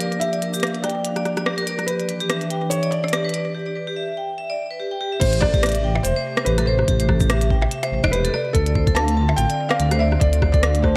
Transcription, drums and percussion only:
0.00 closed hi-hat
0.12 closed hi-hat
0.21 closed hi-hat
0.33 closed hi-hat
0.42 closed hi-hat
0.54 closed hi-hat, cabasa
0.60 cross-stick, closed hi-hat
0.63 closed hi-hat
0.67 closed hi-hat
0.75 closed hi-hat
0.84 cross-stick, closed hi-hat
0.90 closed hi-hat
1.05 closed hi-hat
1.16 cross-stick, closed hi-hat
1.25 cross-stick, closed hi-hat
1.37 cross-stick, closed hi-hat
1.46 cross-stick
1.58 closed hi-hat
1.67 closed hi-hat
1.79 cross-stick, closed hi-hat
1.88 closed hi-hat
2.00 closed hi-hat
2.09 closed hi-hat
2.20 closed hi-hat
2.30 cross-stick, closed hi-hat
2.41 closed hi-hat
2.50 closed hi-hat
2.71 closed hi-hat, cabasa
2.83 closed hi-hat
2.92 closed hi-hat
3.04 cross-stick
3.08 closed hi-hat
3.13 cross-stick, closed hi-hat
3.29 closed hi-hat
3.34 closed hi-hat
5.21 kick, closed hi-hat, crash
5.33 closed hi-hat
5.42 kick, cross-stick
5.54 kick, closed hi-hat
5.63 cross-stick, closed hi-hat
5.66 closed hi-hat
5.69 closed hi-hat
5.72 closed hi-hat
5.75 closed hi-hat
5.95 percussion blips
6.05 closed hi-hat, cabasa
6.37 cross-stick, closed hi-hat
6.46 closed hi-hat
6.58 cross-stick, closed hi-hat
6.79 cross-stick
6.88 kick, closed hi-hat
7.00 closed hi-hat
7.09 kick, cross-stick
7.20 kick, closed hi-hat, cabasa
7.30 cross-stick, closed hi-hat
7.41 closed hi-hat
7.50 kick
7.62 percussion blips
7.71 closed hi-hat
7.83 closed hi-hat, percussion blips
8.04 kick, cross-stick, closed hi-hat
8.13 closed hi-hat
8.25 closed hi-hat
8.34 cross-stick
8.55 kick, closed hi-hat
8.66 closed hi-hat
8.75 kick
8.87 kick, closed hi-hat
8.96 cross-stick, closed hi-hat
9.08 closed hi-hat
9.29 percussion blips
9.38 closed hi-hat, cabasa
9.50 closed hi-hat
9.71 cross-stick, closed hi-hat
9.80 closed hi-hat
9.91 cross-stick, closed hi-hat
10.12 cross-stick
10.21 kick, closed hi-hat
10.33 closed hi-hat
10.42 kick, cross-stick
10.54 kick, closed hi-hat
10.63 cross-stick, closed hi-hat
10.75 closed hi-hat
10.84 kick, cross-stick

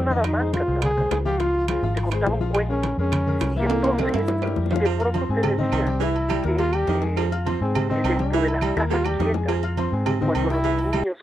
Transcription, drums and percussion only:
0.10 high conga
0.24 high bongo, high conga, high timbale, claves
0.40 high conga
0.53 high bongo, high conga, high timbale
0.82 high bongo, high conga, low conga, high timbale, claves
0.98 high conga, low conga
1.11 high bongo, low bongo, high conga, high timbale, low timbale, claves
1.25 high conga
1.40 high bongo, high conga, high timbale
1.54 high bongo, high conga
1.68 high bongo, high conga, high timbale, claves
1.83 high bongo
1.97 high bongo, high conga, high timbale
2.11 high bongo, high conga, high timbale, claves
2.26 high bongo, low bongo, high conga
2.40 high conga
2.54 high bongo, high conga, high timbale, claves
2.69 high conga
2.83 high bongo, high conga, high timbale
3.12 high bongo, high conga, low conga, high timbale, claves
3.27 high conga, low conga
3.41 high bongo, low bongo, high conga, high timbale, low timbale, claves
3.56 high conga
3.70 high bongo, high conga, high timbale
3.84 high conga, high timbale
3.98 high bongo, high conga, high timbale, claves
4.09 high bongo
4.14 high timbale
4.19 high bongo
4.28 low bongo, high conga, low timbale
4.42 high conga, low timbale, claves
4.47 low bongo
4.56 low bongo, high conga
4.66 low bongo
4.71 high conga, low timbale
4.76 low bongo
4.85 cowbell, high conga, low agogo, claves
5.00 high conga, low agogo
5.14 cowbell, high conga, low agogo
5.43 cowbell, high conga, low conga, low agogo, claves
5.58 high conga, low conga
5.72 cowbell, low timbale, low agogo, claves
5.87 cowbell, high conga
6.01 cowbell, high conga, low agogo
6.16 high conga, low agogo
6.30 cowbell, high conga, low agogo, claves
6.44 cowbell
6.58 cowbell, high conga, low agogo
6.73 high conga, low agogo, claves
6.87 cowbell, high conga, low timbale
7.02 cowbell
7.17 cowbell, high conga, low agogo, claves
7.32 high conga, low agogo
7.47 cowbell, high conga, low agogo
7.75 cowbell, high conga, low conga, low agogo, claves
7.91 high conga, low conga
8.04 cowbell, low timbale, low agogo, claves
8.19 cowbell, high conga
8.33 cowbell, low agogo
8.48 high conga, low agogo
8.61 cowbell, high conga, low agogo, claves
8.77 cowbell, high bongo
8.91 cowbell, high bongo, high conga, low agogo
9.05 low bongo, high conga, low agogo, claves
9.20 cowbell, low bongo, high conga, low timbale
9.34 cowbell, low bongo
9.48 cowbell, high conga, low agogo, claves
9.63 high conga, low agogo
9.77 cowbell, high conga, low agogo
10.06 cowbell, high conga, low conga, low agogo, claves
10.22 high conga, low conga
10.35 cowbell, high conga, low agogo, claves
10.50 cowbell
10.64 cowbell, high conga, low agogo
10.79 high conga, low agogo
10.93 cowbell, high conga, low agogo, claves

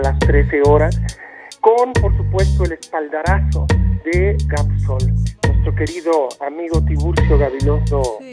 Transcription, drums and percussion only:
0.04 closed hi-hat
0.21 kick, cross-stick, closed hi-hat
0.65 closed hi-hat
0.92 closed hi-hat
1.09 closed hi-hat
1.52 closed hi-hat
1.78 closed hi-hat
1.95 kick, cross-stick, closed hi-hat
2.39 open hi-hat
2.65 closed hi-hat
2.83 closed hi-hat
3.26 closed hi-hat
3.52 closed hi-hat
3.69 kick, cross-stick, closed hi-hat
4.13 closed hi-hat
4.40 closed hi-hat
4.57 closed hi-hat
5.00 closed hi-hat
5.27 closed hi-hat
5.43 kick, cross-stick, closed hi-hat
5.87 open hi-hat
6.13 closed hi-hat
6.31 closed hi-hat
6.74 closed hi-hat
7.00 closed hi-hat
7.17 kick, cross-stick, closed hi-hat
7.60 closed hi-hat
7.87 closed hi-hat
8.04 closed hi-hat

